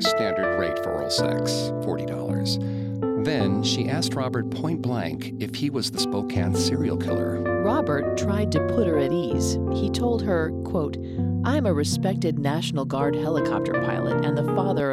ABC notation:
X:1
M:4/4
L:1/16
Q:"Swing 16ths" 1/4=81
K:Gmix
V:1 name="Tine electric piano"
[Ae]2 [Fd]4 [DB]8- [DB]2 | [CA]2 [B,G]8 z6 | [B,G]3 [CA]3 [Fd]2 [Fd]3 [^F^d]3 [=F^c]2 | [Fc]2 [CA]2 [CG]8 z4 |
z6 [D_B]2 [Ec]2 [Fd]2 [DB]2 [=B,^G]2 |]
V:2 name="Tine electric piano" clef=bass
z6 [B,,A,]2 z4 [A,,G,^C]4 | z2 [A,,G,C]12- [A,,G,C]2 | z2 [G,,F,B,]2 z8 [^F,,^D,^A,]4 | z2 [F,,D,A,]6 z4 [G,,F,B,]2 z2 |
[C,E,_B,]2 z8 [C,B,E]2 [C,E,B,]4 |]